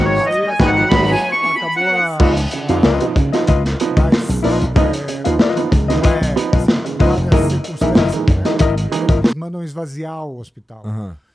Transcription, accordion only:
0.05 0.28 C#5 loud
0.26 0.49 D#5 medium
0.48 0.71 G#5 medium
0.67 0.88 F#5 medium
0.89 1.12 B5 loud
1.11 1.32 G#5 loud
1.32 1.55 C#6 loud
1.55 1.75 B5 loud
1.76 2.06 F#5 medium

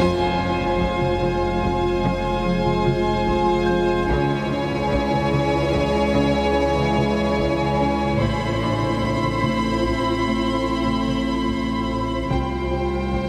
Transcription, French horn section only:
0.00 4.04 G#3 medium
0.00 4.05 F4 medium
4.08 8.03 E3 medium
4.08 8.03 G#3 loud
8.20 12.27 A3 medium
8.20 12.27 C4 medium
12.31 13.28 G3 soft
12.31 13.28 F4 soft

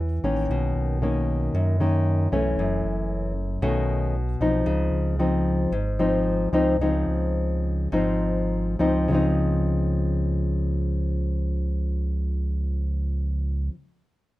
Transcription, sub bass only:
0.00 0.19 E2 medium
0.23 0.48 A1 medium
0.49 0.74 B1 loud
0.75 1.50 B1 medium
1.53 2.28 F#2 medium
2.32 2.56 B1 medium
2.57 2.82 F#1 loud
2.84 3.58 F#1 medium
3.62 4.36 B1 medium
4.40 4.65 B1 medium
4.66 4.91 C#2 loud
4.92 5.67 C#2 medium
5.71 6.48 G#1 medium
6.52 6.77 C#2 medium
6.78 7.04 C#2 loud
7.07 7.88 C#2 medium
7.92 8.76 G#1 medium
8.80 9.08 C#2 medium
9.10 13.69 C#2 medium

